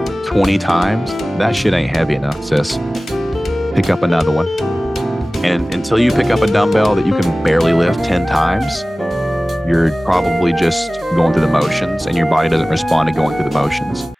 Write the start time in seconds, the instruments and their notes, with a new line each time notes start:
Already playing: alto saxophone G4
0.06 upright bass D2, alto saxophone A4, ride
0.31 alto saxophone F4, kick
0.44 upright bass F2, alto saxophone D4, hi-hat pedal, ride
0.69 grand piano E3 A3 D4 G4, alto saxophone E4, ride
0.82 upright bass A2, alto saxophone F4, ride
0.95 upright bass G2
1.07 upright bass F2, alto saxophone E4, snare
1.19 upright bass G2, grand piano D3 G3 C4 F4, alto saxophone D4, ride
1.46 alto saxophone F4
1.57 upright bass C2, hi-hat pedal, ride
1.94 upright bass A#1, grand piano E3 A3 D4 G4, ride
2.32 upright bass G1, grand piano F3 A#3 E4 A4, ride
2.57 muted upright bass stroke, ride
2.69 upright bass A1, grand piano C3 F3 A#3 E4, hi-hat pedal, ride
2.95 muted upright bass stroke, snare, ride
3.07 upright bass A#1, grand piano D3 G3 C4 F4, hi-hat pedal, ride
3.11 alto saxophone G4
3.33 alto saxophone A4, kick
3.45 upright bass D2, alto saxophone A#4, ride
3.71 grand piano D3 G3 C4 F4, alto saxophone D4
3.83 upright bass E2, alto saxophone F4, hi-hat pedal, ride
4.10 alto saxophone A4
4.20 upright bass F2, alto saxophone A#4, ride
4.46 alto saxophone A4
4.58 upright bass G2, grand piano C3 F3 A#3 E4, alto saxophone G4, ride
4.71 upright bass F2
4.84 upright bass D2
4.96 upright bass A2, grand piano C3 F3 A#3 E4, hi-hat pedal, ride
5.21 kick
5.33 upright bass F2, grand piano D3 G3 C4 E4, snare, ride
5.59 kick
5.72 upright bass D2, ride
5.99 alto saxophone D4
6.09 upright bass C2, grand piano D3 G3 C4 F4, hi-hat pedal, ride
6.14 alto saxophone F4
6.23 snare
6.35 alto saxophone A4, snare
6.47 upright bass A1, alto saxophone A#4, ride
6.71 grand piano D3 G3 C4 F4, alto saxophone A4, muted upright bass stroke, ride
6.85 upright bass A#1, alto saxophone G4, ride
7.10 alto saxophone C4, muted upright bass stroke
7.22 upright bass D2, grand piano E3 A3 D4 G4, hi-hat pedal, ride
7.47 ride
7.60 upright bass A#1, alto saxophone G3, flute E5, hi-hat pedal, ride
7.86 grand piano A#2 D#3 A3 D4 F4, alto saxophone G3, flute E5
7.98 upright bass C2, alto saxophone A#3, flute F5, open hi-hat
8.25 alto saxophone A#3, flute G5
8.35 closed hi-hat
8.61 alto saxophone A3, flute F5, snare, open hi-hat
8.72 upright bass G2, alto saxophone G3, flute D#5, open hi-hat
8.98 alto saxophone F3, grand piano G3 C4 F4 A4, flute D5
9.10 upright bass C2, open hi-hat
9.49 closed hi-hat
9.74 open hi-hat
9.86 alto saxophone G3, flute D#5, open hi-hat
10.11 alto saxophone A#3, grand piano D4 G4 A4 A#4, flute F5, snare
10.24 upright bass G1, open hi-hat
10.51 alto saxophone A#3, flute G5
10.62 alto saxophone A#3, flute F5, closed hi-hat
10.87 alto saxophone G3, flute D#5, open hi-hat
10.99 alto saxophone D#3, flute C5, open hi-hat
11.24 grand piano F3 A#3 D#4 G4, alto saxophone F3, flute D5
11.37 upright bass C2, open hi-hat
11.61 alto saxophone G3, flute D#5, snare, ride
11.99 grand piano F3 A#3 D#4 G4, kick, open hi-hat
12.13 upright bass D#2, alto saxophone A#3, flute F5, closed hi-hat
12.37 open hi-hat
12.50 upright bass G#1, grand piano D#3 G#3 C#4 F#4, alto saxophone A#3, flute F#5, open hi-hat
12.77 alto saxophone B3, flute G#5
12.88 closed hi-hat
13.13 grand piano F3 A#3 D#4 G#4, alto saxophone A#3, flute F#5, open hi-hat
13.25 upright bass G1, alto saxophone A#3, open hi-hat
13.30 flute F#5
13.50 alto saxophone A#3, flute F#5, snare
13.63 upright bass B1, alto saxophone B3, flute G#5, open hi-hat
13.89 grand piano C#3 F#3 B3 F4
14.01 closed hi-hat